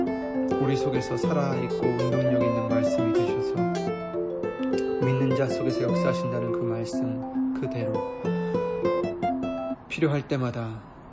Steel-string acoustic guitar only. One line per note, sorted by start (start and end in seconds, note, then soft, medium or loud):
0.07 0.51 A4 medium
0.51 0.91 G4 medium
0.95 1.23 A4 medium
1.23 1.52 B4 loud
1.52 1.70 A4 medium
1.70 1.82 G4 medium
1.82 1.99 A4 loud
1.99 2.11 C5 medium
2.12 2.38 D5 loud
2.41 2.67 C5 loud
2.70 2.86 D5 medium
2.86 2.99 E5 medium
2.98 3.15 E4 medium
3.15 3.28 F4 medium
3.28 3.55 G4 medium
3.57 3.75 F4 loud
3.75 3.86 G4 medium
3.87 4.13 A4 medium
4.43 4.73 A4 medium
4.73 5.03 G4 medium
5.02 5.30 B4 medium
5.31 5.36 C5 loud
5.50 5.69 E5 medium
5.69 5.88 D5 medium
5.88 7.31 C5 medium
7.94 8.24 B4 medium
8.25 8.51 A4 medium
8.54 8.84 B4 medium
8.85 9.02 C5 medium
9.03 9.08 E5 loud
9.22 9.28 F5 loud
9.43 9.76 E5 medium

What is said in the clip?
우리 속에서 살아있고 운동력 있는 말씀이 되셔서 믿는 자 속에서 역사하신다는 그 말씀 그대로 필요할 때마다